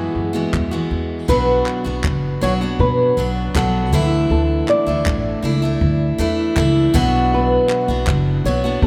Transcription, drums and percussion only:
0, 0, Header, 1, 2, 480
1, 0, Start_track
1, 0, Tempo, 753769
1, 820, Time_signature, 4, 2, 24, 8
1, 5647, End_track
2, 0, Start_track
2, 0, Title_t, "Drums"
2, 339, Note_on_c, 9, 36, 98
2, 344, Note_on_c, 9, 39, 83
2, 403, Note_off_c, 9, 36, 0
2, 407, Note_off_c, 9, 39, 0
2, 818, Note_on_c, 9, 36, 84
2, 819, Note_on_c, 9, 49, 74
2, 882, Note_off_c, 9, 36, 0
2, 882, Note_off_c, 9, 49, 0
2, 1058, Note_on_c, 9, 39, 77
2, 1122, Note_off_c, 9, 39, 0
2, 1298, Note_on_c, 9, 39, 93
2, 1300, Note_on_c, 9, 36, 103
2, 1362, Note_off_c, 9, 39, 0
2, 1364, Note_off_c, 9, 36, 0
2, 1779, Note_on_c, 9, 36, 98
2, 1843, Note_off_c, 9, 36, 0
2, 2260, Note_on_c, 9, 36, 91
2, 2264, Note_on_c, 9, 39, 93
2, 2324, Note_off_c, 9, 36, 0
2, 2328, Note_off_c, 9, 39, 0
2, 2500, Note_on_c, 9, 36, 101
2, 2564, Note_off_c, 9, 36, 0
2, 2981, Note_on_c, 9, 39, 76
2, 3045, Note_off_c, 9, 39, 0
2, 3222, Note_on_c, 9, 36, 107
2, 3222, Note_on_c, 9, 39, 100
2, 3286, Note_off_c, 9, 36, 0
2, 3286, Note_off_c, 9, 39, 0
2, 3701, Note_on_c, 9, 36, 105
2, 3765, Note_off_c, 9, 36, 0
2, 4180, Note_on_c, 9, 36, 100
2, 4182, Note_on_c, 9, 39, 89
2, 4244, Note_off_c, 9, 36, 0
2, 4246, Note_off_c, 9, 39, 0
2, 4421, Note_on_c, 9, 36, 104
2, 4485, Note_off_c, 9, 36, 0
2, 4899, Note_on_c, 9, 39, 84
2, 4963, Note_off_c, 9, 39, 0
2, 5138, Note_on_c, 9, 39, 95
2, 5140, Note_on_c, 9, 36, 98
2, 5202, Note_off_c, 9, 39, 0
2, 5204, Note_off_c, 9, 36, 0
2, 5618, Note_on_c, 9, 36, 99
2, 5647, Note_off_c, 9, 36, 0
2, 5647, End_track
0, 0, End_of_file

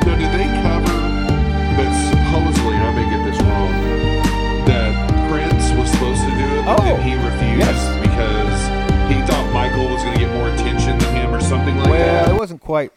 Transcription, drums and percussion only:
0, 0, Header, 1, 2, 480
1, 0, Start_track
1, 0, Tempo, 845070
1, 10, Time_signature, 4, 2, 24, 8
1, 7036, End_track
2, 0, Start_track
2, 0, Title_t, "Drums"
2, 8, Note_on_c, 9, 43, 119
2, 10, Note_on_c, 9, 36, 124
2, 65, Note_off_c, 9, 43, 0
2, 67, Note_off_c, 9, 36, 0
2, 489, Note_on_c, 9, 54, 78
2, 492, Note_on_c, 9, 38, 100
2, 546, Note_off_c, 9, 54, 0
2, 548, Note_off_c, 9, 38, 0
2, 732, Note_on_c, 9, 36, 82
2, 788, Note_off_c, 9, 36, 0
2, 971, Note_on_c, 9, 43, 66
2, 1028, Note_off_c, 9, 43, 0
2, 1209, Note_on_c, 9, 36, 95
2, 1266, Note_off_c, 9, 36, 0
2, 1329, Note_on_c, 9, 43, 68
2, 1386, Note_off_c, 9, 43, 0
2, 1448, Note_on_c, 9, 54, 72
2, 1452, Note_on_c, 9, 38, 111
2, 1505, Note_off_c, 9, 54, 0
2, 1509, Note_off_c, 9, 38, 0
2, 1571, Note_on_c, 9, 43, 72
2, 1628, Note_off_c, 9, 43, 0
2, 1690, Note_on_c, 9, 43, 56
2, 1747, Note_off_c, 9, 43, 0
2, 1930, Note_on_c, 9, 36, 127
2, 1933, Note_on_c, 9, 43, 113
2, 1986, Note_off_c, 9, 36, 0
2, 1989, Note_off_c, 9, 43, 0
2, 2406, Note_on_c, 9, 54, 86
2, 2412, Note_on_c, 9, 38, 105
2, 2463, Note_off_c, 9, 54, 0
2, 2469, Note_off_c, 9, 38, 0
2, 2651, Note_on_c, 9, 36, 90
2, 2651, Note_on_c, 9, 43, 61
2, 2708, Note_off_c, 9, 36, 0
2, 2708, Note_off_c, 9, 43, 0
2, 2890, Note_on_c, 9, 36, 82
2, 2894, Note_on_c, 9, 43, 59
2, 2947, Note_off_c, 9, 36, 0
2, 2951, Note_off_c, 9, 43, 0
2, 3129, Note_on_c, 9, 36, 97
2, 3186, Note_off_c, 9, 36, 0
2, 3251, Note_on_c, 9, 43, 59
2, 3308, Note_off_c, 9, 43, 0
2, 3365, Note_on_c, 9, 54, 80
2, 3371, Note_on_c, 9, 38, 108
2, 3422, Note_off_c, 9, 54, 0
2, 3427, Note_off_c, 9, 38, 0
2, 3487, Note_on_c, 9, 43, 69
2, 3544, Note_off_c, 9, 43, 0
2, 3609, Note_on_c, 9, 43, 63
2, 3665, Note_off_c, 9, 43, 0
2, 3850, Note_on_c, 9, 36, 127
2, 3850, Note_on_c, 9, 43, 115
2, 3906, Note_off_c, 9, 36, 0
2, 3907, Note_off_c, 9, 43, 0
2, 4322, Note_on_c, 9, 54, 88
2, 4333, Note_on_c, 9, 38, 109
2, 4379, Note_off_c, 9, 54, 0
2, 4390, Note_off_c, 9, 38, 0
2, 4571, Note_on_c, 9, 36, 90
2, 4628, Note_off_c, 9, 36, 0
2, 4813, Note_on_c, 9, 43, 68
2, 4869, Note_off_c, 9, 43, 0
2, 5049, Note_on_c, 9, 36, 89
2, 5106, Note_off_c, 9, 36, 0
2, 5167, Note_on_c, 9, 43, 66
2, 5224, Note_off_c, 9, 43, 0
2, 5285, Note_on_c, 9, 54, 79
2, 5292, Note_on_c, 9, 38, 103
2, 5342, Note_off_c, 9, 54, 0
2, 5349, Note_off_c, 9, 38, 0
2, 5409, Note_on_c, 9, 43, 73
2, 5465, Note_off_c, 9, 43, 0
2, 5531, Note_on_c, 9, 43, 55
2, 5588, Note_off_c, 9, 43, 0
2, 5769, Note_on_c, 9, 36, 126
2, 5770, Note_on_c, 9, 43, 116
2, 5826, Note_off_c, 9, 36, 0
2, 5827, Note_off_c, 9, 43, 0
2, 6250, Note_on_c, 9, 38, 99
2, 6251, Note_on_c, 9, 54, 86
2, 6306, Note_off_c, 9, 38, 0
2, 6308, Note_off_c, 9, 54, 0
2, 6729, Note_on_c, 9, 36, 88
2, 6730, Note_on_c, 9, 43, 57
2, 6786, Note_off_c, 9, 36, 0
2, 6787, Note_off_c, 9, 43, 0
2, 6967, Note_on_c, 9, 36, 98
2, 7024, Note_off_c, 9, 36, 0
2, 7036, End_track
0, 0, End_of_file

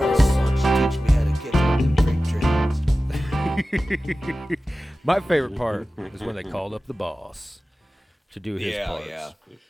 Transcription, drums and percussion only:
0, 0, Header, 1, 2, 480
1, 0, Start_track
1, 0, Tempo, 895924
1, 583, Time_signature, 4, 2, 24, 8
1, 4927, End_track
2, 0, Start_track
2, 0, Title_t, "Drums"
2, 9, Note_on_c, 9, 42, 35
2, 63, Note_off_c, 9, 42, 0
2, 102, Note_on_c, 9, 36, 112
2, 105, Note_on_c, 9, 42, 86
2, 107, Note_on_c, 9, 37, 127
2, 155, Note_off_c, 9, 36, 0
2, 158, Note_off_c, 9, 42, 0
2, 161, Note_off_c, 9, 37, 0
2, 248, Note_on_c, 9, 42, 56
2, 302, Note_off_c, 9, 42, 0
2, 345, Note_on_c, 9, 42, 79
2, 399, Note_off_c, 9, 42, 0
2, 485, Note_on_c, 9, 42, 34
2, 539, Note_off_c, 9, 42, 0
2, 582, Note_on_c, 9, 36, 98
2, 582, Note_on_c, 9, 42, 88
2, 635, Note_off_c, 9, 36, 0
2, 635, Note_off_c, 9, 42, 0
2, 724, Note_on_c, 9, 42, 53
2, 777, Note_off_c, 9, 42, 0
2, 825, Note_on_c, 9, 42, 72
2, 878, Note_off_c, 9, 42, 0
2, 965, Note_on_c, 9, 42, 36
2, 1019, Note_off_c, 9, 42, 0
2, 1063, Note_on_c, 9, 36, 101
2, 1063, Note_on_c, 9, 37, 108
2, 1063, Note_on_c, 9, 42, 77
2, 1116, Note_off_c, 9, 36, 0
2, 1116, Note_off_c, 9, 37, 0
2, 1116, Note_off_c, 9, 42, 0
2, 1203, Note_on_c, 9, 42, 63
2, 1257, Note_off_c, 9, 42, 0
2, 1297, Note_on_c, 9, 42, 75
2, 1350, Note_off_c, 9, 42, 0
2, 1450, Note_on_c, 9, 42, 36
2, 1503, Note_off_c, 9, 42, 0
2, 1542, Note_on_c, 9, 36, 111
2, 1543, Note_on_c, 9, 42, 90
2, 1596, Note_off_c, 9, 36, 0
2, 1597, Note_off_c, 9, 42, 0
2, 1687, Note_on_c, 9, 42, 57
2, 1741, Note_off_c, 9, 42, 0
2, 1784, Note_on_c, 9, 42, 70
2, 1837, Note_off_c, 9, 42, 0
2, 2023, Note_on_c, 9, 36, 115
2, 2025, Note_on_c, 9, 42, 88
2, 2028, Note_on_c, 9, 37, 122
2, 2076, Note_off_c, 9, 36, 0
2, 2079, Note_off_c, 9, 42, 0
2, 2082, Note_off_c, 9, 37, 0
2, 2169, Note_on_c, 9, 42, 62
2, 2223, Note_off_c, 9, 42, 0
2, 2267, Note_on_c, 9, 42, 82
2, 2268, Note_on_c, 9, 37, 62
2, 2321, Note_off_c, 9, 37, 0
2, 2321, Note_off_c, 9, 42, 0
2, 2407, Note_on_c, 9, 42, 34
2, 2460, Note_off_c, 9, 42, 0
2, 2503, Note_on_c, 9, 36, 100
2, 2504, Note_on_c, 9, 42, 87
2, 2556, Note_off_c, 9, 36, 0
2, 2557, Note_off_c, 9, 42, 0
2, 2644, Note_on_c, 9, 42, 57
2, 2698, Note_off_c, 9, 42, 0
2, 2746, Note_on_c, 9, 42, 69
2, 2800, Note_off_c, 9, 42, 0
2, 2885, Note_on_c, 9, 42, 34
2, 2939, Note_off_c, 9, 42, 0
2, 2982, Note_on_c, 9, 37, 106
2, 2983, Note_on_c, 9, 36, 105
2, 2983, Note_on_c, 9, 42, 78
2, 3036, Note_off_c, 9, 36, 0
2, 3036, Note_off_c, 9, 37, 0
2, 3036, Note_off_c, 9, 42, 0
2, 3120, Note_on_c, 9, 42, 58
2, 3174, Note_off_c, 9, 42, 0
2, 3214, Note_on_c, 9, 42, 73
2, 3267, Note_off_c, 9, 42, 0
2, 3462, Note_on_c, 9, 36, 114
2, 3462, Note_on_c, 9, 42, 92
2, 3515, Note_off_c, 9, 36, 0
2, 3516, Note_off_c, 9, 42, 0
2, 3608, Note_on_c, 9, 42, 57
2, 3661, Note_off_c, 9, 42, 0
2, 3704, Note_on_c, 9, 42, 71
2, 3758, Note_off_c, 9, 42, 0
2, 3942, Note_on_c, 9, 36, 114
2, 3943, Note_on_c, 9, 48, 61
2, 3995, Note_off_c, 9, 36, 0
2, 3997, Note_off_c, 9, 48, 0
2, 4087, Note_on_c, 9, 47, 61
2, 4141, Note_off_c, 9, 47, 0
2, 4183, Note_on_c, 9, 45, 88
2, 4236, Note_off_c, 9, 45, 0
2, 4327, Note_on_c, 9, 43, 88
2, 4380, Note_off_c, 9, 43, 0
2, 4927, End_track
0, 0, End_of_file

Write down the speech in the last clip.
Merle, why don't you teach me how to catch one of them freight trains? My favorite part is when they called up the boss to do his Yeah, parts. yeah.